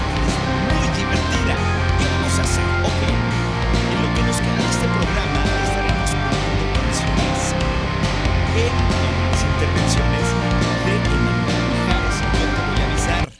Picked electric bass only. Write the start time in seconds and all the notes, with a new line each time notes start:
0.06 C1
0.26 C1
0.49 C1
0.71 C1
0.91 C1
1.12 E1
1.35 F1
1.56 F1
1.78 F1
2.01 F1
2.22 F1
2.44 F1
2.65 F1
2.87 F1
3.09 A#1
3.31 A#1
3.53 A#1
3.74 A#1
3.96 A#1
4.17 A#1
4.39 A#1
4.61 A#1
4.81 A#1
5.03 G1
5.25 G1
5.46 G1
5.68 G1
5.90 G1
6.11 G1
6.32 G1
6.54 G1
6.76 C1
6.97 C1
7.19 C1
7.40 C1
7.61 C1
7.83 C1
8.04 G1
8.26 F1
8.47 F1
8.69 F1
8.90 F1
9.11 F1
9.34 F1
9.54 F1
9.76 A1
9.98 A#1
10.20 A#1
10.42 A#1
10.62 A#1
10.83 A#1
11.06 A#1
11.28 A#1
11.50 A#1
11.71 A#1
11.92 G1
12.14 G1
12.36 G1
12.57 G1
12.77 G1
12.98 G1
13.20 G1